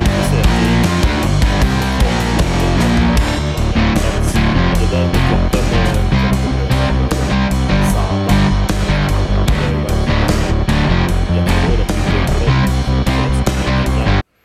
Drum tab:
CC |x-x-x-x-x-x-x-x-|x-x-x-x-x-x-----|x---x---x---x---|x---x---x---x---|
SD |--------o-------|--------o---o---|--------o--o----|--------o--o----|
FT |----------------|--------------o-|----------------|----------------|
BD |o---o-----o---o-|o---o---o-------|o---------------|----------------|

CC |x---x---x---x---|x---x---x---x---|x---x---x---x---|x---x---x---x---|
SD |--------o-------|--------o-------|--------o-------|--------o-------|
FT |----------------|----------------|----------------|----------------|
BD |----------------|----------------|o---------------|----------------|

CC |x---x---x---x---|
SD |--------o-------|
FT |----------------|
BD |----------------|